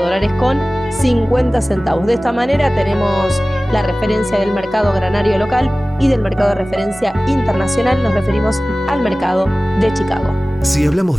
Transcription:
Already playing: C#2 F#3 C#4 E4 B4
0.22 F#1 F#3 A4
0.61 E4
0.99 F#1 C#4
1.37 C#2 E4
1.76 F#3
2.15 E4
2.53 F#1 F#3 A4
2.92 F#4 C#5
3.29 F#1 D4
3.68 A1 F#4 B4
4.07 F#3
4.45 F#4
4.83 F#1 F#3 A4
5.22 F#4
5.61 F#1 D4
5.99 A1 F#4
6.38 F#3 F#5
6.76 F#4 E5
7.15 F#1 F#3 A4
7.53 C#4 C#5
7.91 F#1 F#3
8.30 C#2 C#4 B4
8.69 F#3
9.07 C#4
9.45 F#1 F#3 A4
9.84 C#4
10.23 F#1 F#3
10.61 C#2 C#4

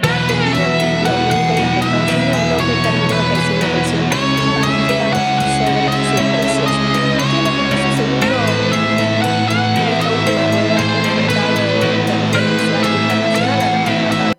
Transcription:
0.03 E2 B2 E3 F#3 B3 E4 B4
0.29 G#4
0.45 A4
0.53 E2 B2 F#4 E5
0.58 E3
0.80 E3 F#3 B3 E4 A4
1.05 E2 B2 E3 B4 F#5
1.31 B2 E3 G#4 F#5
1.57 E2 B2 E3 F#3 B3 E4 F#4
1.82 F#4 E5
2.07 E2 B2 E3 F#3 B3 E4 B4 C#5
2.12 E3
2.33 G#4
2.58 E2 B2 E3 F#4 C#5
2.84 E3 F#3 B3 E4 A4
3.09 E2 B2 E3 B4
3.35 B2 E3 G#4
3.61 E2 B2 E3 F#3 B3 E4 F#4
3.87 F#4
4.11 C#2 C#3 G#3 C#4 E4 G#4 C#5
4.16 C#4
4.37 A4
4.63 C#3 G#3 G#4 E5
4.67 C#4
4.89 C#3 G#3 C#4 E4 B4
5.13 C#3 G#3 C#5 F#5
5.18 C#4
5.38 C#4 G#4 F#5
5.44 G#3
5.66 C#3 G#3 C#4 E4 F#4
5.70 C#4
5.88 E5
5.92 F#4
6.17 C#3 G#3 C#4 E4 F#4 C#5
6.42 A4
6.66 C#3 G#4 D#5
6.70 G#3 C#4
6.94 C#3 G#3 C#4 E4 B4
7.18 C#3 G#3 C#5
7.23 C#4
7.45 G#3 C#4 G#4
7.70 C#3 G#3 C#4 E4 F#4
7.97 F#4
8.22 A2 E3 A3 C4 E4 A4 B4 C5
8.26 A3
8.47 A4
8.72 A2 E3 G#4 E5
8.76 A3
8.98 A2 E3 A3 C4 E4 A4
9.22 A2 B4 F#5
9.26 E3 A3
9.49 A3 G#4 F#5
9.53 E3
9.75 A2 E3 A3 C4 E4 F#4
10.01 F#4 E5
10.26 A2 E3 A3 C4 E4 C5
10.52 A4
10.77 A2 E3 G#4 C5
10.82 A3
11.04 A2 E3 A3 C4 E4 A4
11.28 A2 E3 A3 B4
11.56 E3 A3 G#4
11.81 A2 E3 A3 C4 E4 F#4
12.07 F#4
12.32 A2 E3 A3 C4 E4 B4 C5
12.59 A4
12.83 A2 E3 G#4 E5
12.87 A3
13.08 A2 E3 A3 C4 E4 A4
13.35 A2 E3 A3 B4 F#5
13.60 E3 A3 G#4
13.85 A2 E3 A3 C4 E4 F#4
13.93 E5
14.11 F#4 E5

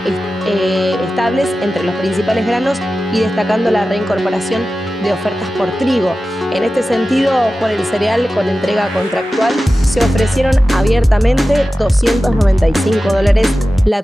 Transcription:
Already playing: F#3 C#4 F#4 G#4 A4, downlifter
0.07 F#4
0.24 G#4
0.41 C#5
0.58 C#5
0.75 A4
0.92 F#4
1.10 F#4
1.27 C#5
1.44 F#3 C#4 F#4 B4
1.61 G#4
1.78 C#5
1.95 C#5
2.12 A4
2.30 F#4
2.47 F#4
2.64 C#5
2.81 F#4
2.98 G#4
3.15 C#5
3.33 C#5
3.50 A4
3.67 F#4
3.84 F#4
4.01 C#5
4.18 F#3 C#4 F#4 A4
4.35 G#4
4.52 C#5
4.70 C#5
4.87 A4
5.04 F#4
5.21 F#4
5.38 C#5
5.55 F#4
5.72 G#4
5.90 C#5
6.07 C#5
6.24 A4
6.41 F#4
6.58 F#4
6.75 C#5
6.92 F#3 C#4 F#4 B4
7.10 G#4
7.27 C#5
7.44 C#5
7.61 A4
7.78 F#4
7.95 F#4
8.12 C#5
8.30 F#4, noise sweep
8.47 G#4
8.64 C#5
8.81 C#5
8.98 A4
9.15 F#4
9.32 G#4, snare
9.41 snare
9.50 G#4, snare
9.58 snare
9.67 F#1, kick, closed hi-hat, crash, impact
9.84 kick, closed hi-hat
10.01 F#2, snare, closed hi-hat
10.10 cross-stick
10.18 F#3 C#4 F#4, closed hi-hat
10.35 closed hi-hat
10.53 F#1, kick, closed hi-hat
10.70 snare, closed hi-hat
10.87 cross-stick, closed hi-hat
11.04 kick, closed hi-hat
11.21 kick, closed hi-hat
11.38 snare, closed hi-hat
11.47 cross-stick
11.55 F#3 C#4 F#4, closed hi-hat
11.73 closed hi-hat
11.90 F#1, kick, closed hi-hat
12.07 snare, closed hi-hat
12.24 closed hi-hat
12.33 cross-stick
12.41 F#1, kick, closed hi-hat
12.58 kick, closed hi-hat
12.75 F#2, snare, closed hi-hat
12.84 cross-stick
12.92 F#3 C#4 F#4, closed hi-hat
13.10 closed hi-hat
13.27 F#1, kick, closed hi-hat
13.44 snare, closed hi-hat
13.61 cross-stick, closed hi-hat
13.78 kick, closed hi-hat

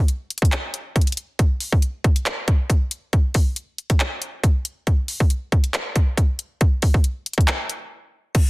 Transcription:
0.08 closed hi-hat
0.30 closed hi-hat
0.38 closed hi-hat
0.42 kick, closed hi-hat
0.52 clap, closed hi-hat
0.74 closed hi-hat
0.96 kick, closed hi-hat
1.01 closed hi-hat
1.07 closed hi-hat
1.12 closed hi-hat
1.17 closed hi-hat
1.39 kick, closed hi-hat
1.60 open hi-hat
1.72 kick
1.82 closed hi-hat
2.04 kick, closed hi-hat
2.16 closed hi-hat
2.26 clap, closed hi-hat
2.48 kick, closed hi-hat
2.70 kick, closed hi-hat
2.91 closed hi-hat
3.13 kick, closed hi-hat
3.34 kick, open hi-hat
3.56 closed hi-hat
3.78 closed hi-hat
3.90 kick, closed hi-hat
4.00 clap, closed hi-hat
4.22 closed hi-hat
4.44 kick, closed hi-hat
4.65 closed hi-hat
4.87 kick, closed hi-hat
5.08 open hi-hat
5.20 kick
5.30 closed hi-hat
5.52 kick, closed hi-hat
5.64 closed hi-hat
5.74 clap, closed hi-hat
5.96 kick, closed hi-hat
6.17 kick, closed hi-hat
6.39 closed hi-hat
6.61 kick, closed hi-hat
6.82 kick, open hi-hat
6.94 kick
7.04 closed hi-hat
7.26 closed hi-hat
7.33 closed hi-hat
7.38 kick, closed hi-hat
7.48 clap, closed hi-hat
7.69 closed hi-hat
8.35 kick, closed hi-hat, crash

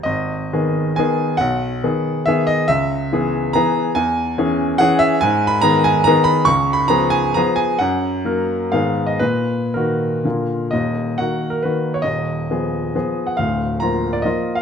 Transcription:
0.03 G#1 D#5
0.53 D#3 B3 G#4
0.96 D#3 B3 G#4 G#5
1.37 B1 F#5
1.83 D#3 B3 G#4
2.26 D#3 B3 G#4 E5
2.47 D#5
2.68 C#2 E5
3.12 E3 B3 G#4
3.53 E3 B3 G#4 A#5
3.95 E2 G#5
4.38 E3 C#4 G#4
4.78 E3 C#4 G#4 F#5
4.99 E5
5.21 G#2 G#5
5.47 B5
5.61 D#3 B3 G#4 A#5
5.84 G#5
6.04 D#3 B3 G#4 A#5
6.24 B5
6.45 C#2 C#6
6.73 B5
6.88 F3 B3 G#4 A#5
7.10 G#5
7.34 F3 B3 G#4 A#5
7.56 G#5
7.79 F#2 F#5
8.25 F#3 A#3 A#4
8.72 G#2 D#3 B3 G#4 F5
9.06 D#5
9.19 A#2 B4
9.74 D#3 A#3 F#4 A#4
10.25 A#2 D3 A#3 F4
10.71 D#1 D#2 D#5
11.18 D#3 A#3 F#4 F#5
11.50 A#4
11.63 D#3 A#3 F#4 B4
11.94 C#5
12.02 D#1 D#2 D#5
12.50 F3 B3 G#4
12.95 F3 B3 G#4
13.27 F#5
13.37 D1 D2 F5
13.80 F3 A#3 F4 A#5
14.13 D5
14.22 F3 A#3 F4 D#5
14.55 F5

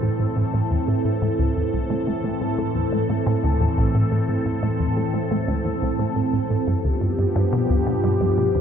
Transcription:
Already playing: A2 E3 C4 A4
0.03 A2
0.20 A2
0.37 A2
0.54 A2
0.71 E2
0.88 A2
1.05 A2
1.22 A2
1.39 D2
1.56 E2
1.73 C2
1.90 A2
2.07 A2
2.24 A2
2.41 A2
2.59 A2
2.75 E2
2.93 A2
3.10 A2
3.27 A2
3.44 D2
3.61 E2
3.78 C2
3.95 A2
4.12 A2
4.29 A2
4.46 A2
4.63 A2
4.80 E2
4.97 A2
5.14 A2
5.31 A2
5.48 D2
5.65 E2
5.82 C2
5.99 A2
6.16 A2
6.33 A2
6.50 A2
6.67 G2 F3 B3 G4
6.84 D2
7.01 G2
7.19 G2
7.36 G2
7.53 B2
7.70 D2
7.87 B2
8.04 G2
8.21 G2
8.38 B2
8.55 D2

